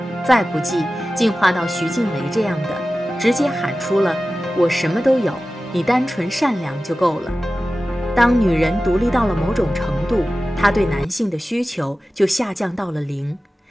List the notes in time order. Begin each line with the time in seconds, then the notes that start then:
Already playing: C3 F3 G#3 F4 G#4 C5
0.09 F3 F5
0.24 C5
0.39 F3
0.54 F4
0.69 F3 G#5
0.84 G#4
0.98 F3 G5
1.14 C5
1.29 F3 F5
1.44 C5
1.59 F3 F5
1.75 F4
1.90 F3
2.05 G#4
2.20 F3
2.34 C5
2.49 F3 G3 D#4 D#5
2.64 C5
2.79 F3
2.94 F4
3.09 F3 G5
3.24 C5
3.38 F3 F5
3.54 F4
3.68 F3 D#5
3.84 C5
3.99 F3 D#5
4.14 F4
4.28 F3
4.43 C5
4.58 F3
4.73 F4
7.28 F1 C3 F3 G#3 F4 G#4
7.43 C5
7.58 F3
7.73 F4
7.88 F3 C5
8.03 G#4
8.18 F3
8.33 C5
8.47 F3 F5
8.63 C5
8.79 F3
8.93 F4
9.08 F3 D#5
9.23 G#4
9.37 F3 C#5
9.52 C5
9.68 F3 D#4 C5
9.82 C5
9.97 F3
10.12 F4
10.27 F3
10.42 G#4
10.57 F3 G#4
10.73 C5
10.88 F3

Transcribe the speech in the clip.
再不济，进化到徐静蕾这样的，直接喊出了“我什么都有，你单纯善良就够了”。当女人独立到了某种程度，她对男性的需求就下降到了零。